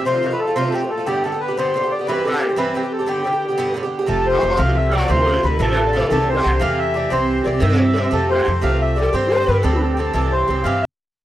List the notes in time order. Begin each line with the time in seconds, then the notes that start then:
0.00 E3
0.05 C3 F3 A3 F4 C5
0.23 C3 F3 A3 F4
0.31 F3 A3 F4 B4
0.39 A4
0.47 F3 A3 F4
0.55 C3 F3 A3 F4 C5
0.69 C3 F3 G4 A4
0.74 A3 F4 G4
0.81 F3 A3 F4
0.89 A4
0.98 F3 A3 F4
1.06 G2 D3 B3 G4
1.23 G2 D3 B3 G4 A4
1.32 D3 B3 G4
1.40 B4
1.48 D3 B3 G4
1.57 G2 D3 B3 G4 C5
1.74 G2 D3 B3 G4
1.84 D3 B3 G4
1.90 D5
1.99 D3 B3 G4
2.06 G2 E3 C4 G4 B4
2.25 G2 E3 C4 G4
2.31 G4 A4 B4
2.35 E3 C4
2.41 G4
2.49 E3 C4 G4
2.56 G2 E3 C4 G4 B4
2.74 G2 E3 C4 G4
2.83 E3 C4 G4
2.91 A4
2.99 E3 C4 G4
3.06 G2 D3 B3 G4
3.24 G2 D3 B3 G4
3.33 D3 B3 G4
3.48 D3 B3 G4
3.58 G2 D3 B3 G4
3.74 G2 D3 B3 G4
3.83 D3 B3 G4
3.99 D3 B3 G4
4.06 F1 C3 F3 A3 G4 A4
4.27 C5
4.41 F1 C3 F3 A3 G4
4.57 C2 C3 F3 A3 G4 F5
4.74 E5
4.92 C3 F3 A3 G4 D5
5.08 D2 C3 D3 A3 F4 C5
5.43 D2 C3 D3 A3 F4 B4
5.59 A1 C3 D3 A3 F4 A4
5.93 C3 D3 A3 F4
6.10 C2 C3 E3 A3 G4 A4
6.29 C5
6.43 C2 C3 E3 A3 G4
6.59 E2 C3 E3 A3 G4 F5
6.79 E5
6.94 C3 E3 A3 G4 D5
7.10 C2 C3 E3 C4 G4 C5
7.44 C2 C3 E3 C4 G4 D5
7.60 G2 C3 E3 C4 G4 E5
7.95 C3 E3 C4 G4
8.11 F2 C3 F3 A3 G4 A4
8.29 C5
8.45 F2 C3 F3 A3 G4
8.62 C2 C3 F3 A3 G4 F5
8.81 E5
8.96 C3 F3 A3 G4 D5
9.13 G2 D3 C4 G4 C5
9.30 C5
9.46 G2 D3 C4 G4 B4
9.63 D2 G2 D3 C4 G4 A4
9.77 B4
9.81 A4
9.94 G2 G4 A4
9.98 D3 C4 G4 A4
10.13 C2 G2 E3 C4 G4 A4
10.31 C5
10.48 C2 G2 E3 C4 G4
10.63 G2 E3 C4 G4 F5
10.82 E5